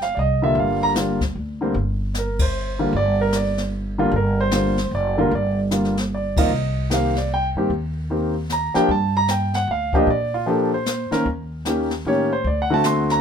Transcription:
0.00 0.12 G1 medium
0.00 0.16 F5 medium
0.00 snare soft
0.15 0.53 C2 medium
0.15 0.17 D5 soft
0.19 0.42 D#5 medium
0.42 0.93 D3 medium
0.42 0.93 G3 medium
0.42 0.93 A#3 medium
0.42 0.94 F4 medium
0.42 0.56 E5 medium
0.55 1.31 G1 medium
0.55 brush sweep soft
0.55 kick soft
0.59 0.82 F5 medium
0.83 0.91 A#5 loud
0.95 1.19 D3 medium
0.95 1.18 G3 soft
0.95 1.19 A#3 medium
0.95 1.19 F4 medium
0.95 snare medium
0.95 hi-hat pedal medium
1.21 kick soft
1.21 snare soft
1.35 1.72 D2 medium
1.61 1.73 D3 medium
1.61 1.74 G3 medium
1.61 1.74 A#3 medium
1.61 1.74 C4 medium
1.74 2.90 G1 medium
1.74 brush sweep soft
1.74 kick soft
2.14 snare medium
2.14 hi-hat pedal soft
2.19 2.41 A#4 medium
2.39 2.91 C5 medium
2.39 kick medium
2.39 ride medium
2.79 2.92 D3 medium
2.79 2.92 G3 medium
2.79 2.92 A#3 medium
2.79 2.93 F4 medium
2.93 4.08 G1 medium
2.93 3.20 D5 medium
2.93 brush sweep soft
2.93 kick soft
3.21 3.34 A#4 medium
3.32 3.59 D5 medium
3.32 snare medium
3.32 hi-hat pedal medium
3.58 snare soft
3.98 4.11 D3 medium
3.98 4.11 G3 medium
3.98 4.12 A#3 medium
3.98 4.12 F4 medium
4.11 4.87 G1 medium
4.11 4.14 A4 medium
4.11 brush sweep soft
4.11 kick soft
4.16 4.39 A#4 medium
4.41 4.89 C5 medium
4.51 4.75 D3 soft
4.51 4.75 G3 soft
4.51 4.76 A#3 soft
4.51 4.76 F4 medium
4.51 snare medium
4.51 hi-hat pedal soft
4.77 snare soft
4.91 5.28 F#1 medium
4.91 5.18 D5 medium
5.15 5.30 D3 medium
5.15 5.31 G3 medium
5.15 5.31 A#3 medium
5.15 5.31 F4 medium
5.15 5.17 A4 soft
5.21 5.33 A#4 medium
5.31 6.46 G1 medium
5.31 5.58 D5 medium
5.31 brush sweep soft
5.31 kick soft
5.71 5.94 D3 soft
5.71 5.94 G3 soft
5.71 5.94 A#3 medium
5.71 5.95 F4 medium
5.71 snare medium
5.71 hi-hat pedal soft
5.85 snare soft
5.97 snare soft
6.14 6.37 D5 medium
6.37 6.50 D#3 medium
6.37 6.50 A#3 medium
6.37 6.50 C4 medium
6.37 6.50 F4 medium
6.37 6.87 D#5 medium
6.37 kick medium
6.37 ride medium
6.50 7.51 C2 medium
6.50 brush sweep soft
6.90 7.13 D#3 soft
6.90 7.13 A#3 medium
6.90 7.14 C4 soft
6.90 7.14 G4 medium
6.90 7.17 F5 medium
6.90 snare medium
6.90 hi-hat pedal medium
7.16 7.31 D5 medium
7.16 snare soft
7.34 7.48 G5 medium
7.55 7.68 G2 medium
7.55 7.69 D#3 medium
7.55 7.69 A#3 medium
7.55 7.69 C4 medium
7.55 7.69 G4 medium
7.70 8.71 D#2 medium
7.70 brush sweep soft
7.70 kick soft
8.10 8.33 D#3 medium
8.10 8.33 A#3 soft
8.10 8.33 C4 medium
8.10 8.33 G4 soft
8.50 8.75 A#5 medium
8.50 snare medium
8.50 hi-hat pedal medium
8.74 8.87 F3 medium
8.74 8.87 A#3 medium
8.74 8.87 D4 medium
8.74 8.87 G4 medium
8.74 8.89 G5 medium
8.74 muted upright bass stroke soft
8.74 snare soft
8.89 9.64 G2 medium
8.89 9.15 A5 medium
8.89 brush sweep soft
8.89 kick soft
9.17 9.29 A#5 loud
9.28 9.54 G5 medium
9.28 snare medium
9.28 hi-hat pedal medium
9.54 9.68 F#5 medium
9.54 snare soft
9.67 10.04 D2 medium
9.67 9.94 F5 medium
9.93 10.06 F3 medium
9.93 10.06 A#3 medium
9.93 10.07 D4 medium
9.93 10.07 G4 medium
9.93 10.08 D#5 medium
9.93 kick medium
10.07 11.08 A#2 medium
10.07 10.34 D5 medium
10.07 brush sweep soft
10.07 kick soft
10.34 10.47 F4 medium
10.46 10.70 F3 medium
10.46 10.70 A#3 medium
10.46 10.70 D4 medium
10.46 10.70 G4 medium
10.46 10.73 A4 medium
10.74 11.23 C5 medium
10.86 snare medium
10.86 hi-hat pedal medium
11.11 11.24 D#3 medium
11.11 11.25 A#3 medium
11.11 11.25 C#4 medium
11.11 11.25 A#4 medium
11.11 muted upright bass stroke soft
11.11 snare soft
11.26 12.01 D#2 medium
11.26 brush sweep soft
11.26 kick soft
11.65 11.89 D#3 medium
11.65 11.89 A#3 medium
11.65 11.89 C#4 medium
11.65 11.89 G4 medium
11.65 snare medium
11.65 hi-hat pedal soft
11.91 snare soft
12.05 12.42 A2 medium
12.05 12.29 D#3 medium
12.05 12.29 A#3 medium
12.05 12.29 C#4 medium
12.05 12.29 G4 medium
12.05 12.31 C#5 medium
12.33 12.46 C5 medium
12.44 13.20 D2 medium
12.44 12.59 D5 medium
12.44 brush sweep soft
12.44 kick soft
12.62 12.73 F#5 medium
12.70 13.20 D3 medium
12.70 13.20 A3 medium
12.70 13.20 C4 medium
12.70 13.20 F#4 medium
12.70 12.85 A5 medium
12.84 13.10 C6 medium
12.84 snare medium
12.84 hi-hat pedal medium
13.10 13.20 A#5 medium
13.10 snare soft

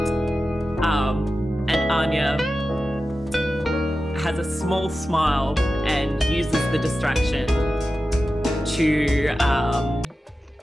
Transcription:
0.00 0.74 E1 medium
0.00 0.73 E3 medium
0.00 0.76 E3 soft
0.00 0.64 G#3 medium
0.00 0.75 G#3 medium
0.00 0.65 D#4 medium
0.00 0.65 E4 medium
0.00 1.37 G#4 medium
0.00 0.68 B4 medium
0.00 0.76 B4 medium
0.00 0.76 D#5 soft
0.76 1.41 G#1 medium
0.76 1.69 G#2 medium
0.76 1.72 G#3 medium
0.76 1.60 G#3 medium
0.76 1.73 D#4 medium
0.76 1.60 D#4 medium
0.76 1.73 F#4 medium
0.76 1.60 F#4 medium
0.76 1.73 C5 medium
0.76 1.61 C5 medium
1.41 1.71 C2 medium
1.72 3.29 C#2 medium
1.72 2.65 C#3 medium
1.72 3.62 G#3 medium
1.72 2.56 B3 medium
1.72 3.62 C#4 soft
1.72 2.56 E4 medium
1.72 3.61 E4 soft
1.72 2.56 G#4 medium
1.72 1.80 A#4 soft
1.72 2.56 C#5 medium
1.72 2.39 E5 medium
1.80 3.65 B4 medium
2.39 2.98 C#5 medium
2.68 3.52 B3 medium
2.68 3.52 E4 soft
2.68 3.52 G#4 soft
2.68 3.52 D#5 medium
3.34 3.63 D2 medium
3.34 3.63 B4 medium
3.65 5.21 D#2 medium
3.65 4.57 D#3 medium
3.65 5.53 G3 soft
3.65 4.48 A#3 medium
3.65 5.53 C#4 soft
3.65 5.53 D#4 soft
3.65 4.48 D#4 medium
3.65 4.48 G4 medium
3.65 5.53 A#4 medium
3.65 5.21 A#4 medium
3.65 3.72 B4 medium
3.73 4.52 C#5 medium
4.61 5.44 A#3 medium
4.61 5.44 D#4 medium
4.61 5.44 G4 medium
4.61 5.44 A#4 medium
4.95 5.24 G5 medium
5.24 5.54 G1 medium
5.24 5.54 D#5 medium
5.56 6.49 G#1 medium
5.56 6.49 G#2 medium
5.56 6.49 F#3 soft
5.56 6.40 G#3 medium
5.56 6.50 B3 soft
5.56 6.50 D#4 soft
5.56 6.40 D#4 medium
5.56 6.41 F#4 medium
5.56 6.53 G#4 medium
5.56 6.41 B4 medium
5.56 6.21 C#5 medium
5.56 kick medium
5.56 closed hi-hat medium
5.89 closed hi-hat soft
6.21 6.54 D#5 medium
6.21 kick medium
6.21 closed hi-hat medium
6.51 7.13 B1 medium
6.51 7.45 B2 soft
6.51 7.48 F#3 soft
6.51 7.36 A3 medium
6.51 7.47 B3 soft
6.51 7.48 D#4 soft
6.51 7.36 D#4 soft
6.51 7.36 F#4 soft
6.51 7.48 A4 medium
6.51 7.36 B4 medium
6.51 7.19 C#5 medium
6.51 snare medium
6.51 closed hi-hat medium
6.85 closed hi-hat soft
7.16 7.46 G1 medium
7.16 7.48 B4 medium
7.16 kick medium
7.16 closed hi-hat medium
7.47 9.05 G#1 medium
7.47 8.41 G#2 medium
7.47 9.36 E3 medium
7.47 8.31 G#3 medium
7.47 9.36 B3 soft
7.47 8.32 D#4 medium
7.47 8.32 E4 medium
7.47 9.36 G#4 medium
7.47 9.04 G#4 medium
7.47 7.56 A#4 medium
7.47 9.36 D#5 medium
7.47 kick loud
7.47 closed hi-hat medium
7.56 8.35 B4 medium
7.81 closed hi-hat soft
8.12 kick medium
8.12 closed hi-hat medium
8.44 9.27 G#3 medium
8.44 9.27 D#4 medium
8.44 9.28 E4 medium
8.44 9.28 A#4 medium
8.44 snare medium
8.44 closed hi-hat medium
8.77 closed hi-hat soft
9.08 9.38 A1 medium
9.08 kick medium
9.08 closed hi-hat medium
9.40 10.05 A#1 medium
9.40 10.05 A#2 medium
9.40 10.05 F3 medium
9.40 10.05 G#3 medium
9.40 10.05 A#3 soft
9.40 10.05 D4 medium
9.40 10.05 D4 soft
9.40 10.05 F4 medium
9.40 9.48 G4 soft
9.40 10.05 A#4 medium
9.40 10.04 F5 medium
9.40 kick medium
9.40 closed hi-hat medium
9.48 10.05 G#4 medium
9.72 closed hi-hat soft

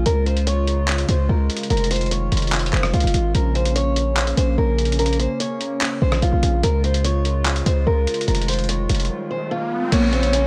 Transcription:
0.06 1.05 C#2 loud
0.06 1.69 C#3 medium
0.06 3.31 G#3 medium
0.06 1.69 F4 loud
0.06 0.25 A#4 loud
0.06 closed hi-hat medium
0.26 0.46 C5 medium
0.26 closed hi-hat soft
0.37 closed hi-hat medium
0.47 1.05 C#5 medium
0.47 closed hi-hat medium
0.67 closed hi-hat medium
0.88 clap loud
0.88 closed hi-hat medium
0.98 closed hi-hat medium
1.09 1.28 C#2 loud
1.09 1.28 C5 medium
1.09 closed hi-hat medium
1.29 1.49 C#2 loud
1.29 1.68 A#4 medium
1.50 closed hi-hat medium
1.57 closed hi-hat medium
1.63 closed hi-hat medium
1.70 2.29 F1 loud
1.70 3.33 D#3 medium
1.70 3.33 F4 loud
1.70 1.89 A#4 loud
1.70 closed hi-hat medium
1.77 closed hi-hat medium
1.84 closed hi-hat medium
1.91 2.10 C5 medium
1.91 closed hi-hat medium
1.91 open hi-hat medium
1.96 closed hi-hat medium
2.01 closed hi-hat soft
2.06 closed hi-hat soft
2.11 2.69 C#5 medium
2.11 closed hi-hat medium
2.32 2.71 F1 loud
2.32 closed hi-hat medium
2.37 closed hi-hat medium
2.42 closed hi-hat medium
2.47 closed hi-hat soft
2.52 clap loud
2.52 closed hi-hat medium
2.59 closed hi-hat medium
2.66 closed hi-hat medium
2.73 2.93 F1 loud
2.73 2.92 C5 medium
2.73 clap medium
2.83 cross-stick loud
2.94 3.03 C2 loud
2.94 3.32 F4 loud
2.94 closed hi-hat soft
3.00 3.13 F1 loud
3.00 closed hi-hat medium
3.07 closed hi-hat medium
3.14 3.34 G#1 loud
3.14 closed hi-hat medium
3.35 4.33 A#1 loud
3.35 6.60 C#3 medium
3.35 6.60 A#3 medium
3.35 6.60 C#4 loud
3.35 3.54 A#4 loud
3.35 closed hi-hat medium
3.55 3.74 C5 medium
3.55 closed hi-hat soft
3.65 closed hi-hat medium
3.76 4.34 C#5 medium
3.76 closed hi-hat medium
3.96 closed hi-hat medium
4.17 clap loud
4.17 closed hi-hat medium
4.27 closed hi-hat medium
4.37 4.57 A#1 loud
4.37 4.57 C5 medium
4.37 closed hi-hat medium
4.58 5.27 A#1 loud
4.58 4.97 A#4 medium
4.78 closed hi-hat medium
4.85 closed hi-hat medium
4.92 closed hi-hat medium
4.99 5.18 A#4 loud
4.99 closed hi-hat medium
5.06 closed hi-hat medium
5.13 closed hi-hat medium
5.20 5.39 C5 medium
5.20 closed hi-hat medium
5.40 5.98 C#5 medium
5.40 closed hi-hat medium
5.61 closed hi-hat medium
5.81 clap loud
5.81 closed hi-hat medium
6.02 6.21 A#1 loud
6.02 6.21 C5 medium
6.12 cross-stick loud
6.22 6.32 A#1 loud
6.22 6.61 F4 medium
6.22 closed hi-hat medium
6.33 6.42 A#1 loud
6.43 6.63 A#1 loud
6.43 closed hi-hat medium
6.63 7.62 C#2 loud
6.63 8.26 C#3 medium
6.63 9.89 G#3 medium
6.63 9.89 F4 loud
6.63 6.83 A#4 medium
6.63 closed hi-hat medium
6.84 7.03 C5 medium
6.84 closed hi-hat soft
6.94 closed hi-hat medium
7.04 7.62 C#5 medium
7.04 closed hi-hat medium
7.25 closed hi-hat medium
7.46 clap loud
7.46 closed hi-hat medium
7.56 closed hi-hat medium
7.66 7.86 C#2 loud
7.66 7.85 C5 medium
7.66 closed hi-hat medium
7.87 8.06 C#2 loud
7.87 8.25 A#4 medium
8.07 closed hi-hat medium
8.14 closed hi-hat medium
8.21 closed hi-hat medium
8.28 8.87 F1 loud
8.28 9.91 D#3 medium
8.28 8.47 A#4 loud
8.28 closed hi-hat medium
8.28 riser medium
8.35 closed hi-hat medium
8.41 closed hi-hat medium
8.48 8.68 C5 medium
8.48 closed hi-hat medium
8.48 open hi-hat medium
8.53 closed hi-hat medium
8.59 closed hi-hat medium
8.64 closed hi-hat soft
8.69 9.27 C#5 medium
8.69 closed hi-hat medium
8.89 9.09 F1 loud
8.89 closed hi-hat medium
8.95 closed hi-hat medium
9.00 closed hi-hat medium
9.05 closed hi-hat soft
9.31 9.50 C5 medium
9.51 9.90 F4 loud
9.92 10.47 A#1 loud
9.92 10.47 C#3 medium
9.92 10.11 A#3 loud
9.92 10.47 A#3 medium
9.92 10.47 C#4 loud
9.92 10.47 C#5 loud
9.92 closed hi-hat medium
9.92 crash loud
10.13 10.32 C4 medium
10.13 closed hi-hat soft
10.23 closed hi-hat medium
10.33 10.47 C#4 medium
10.33 closed hi-hat medium

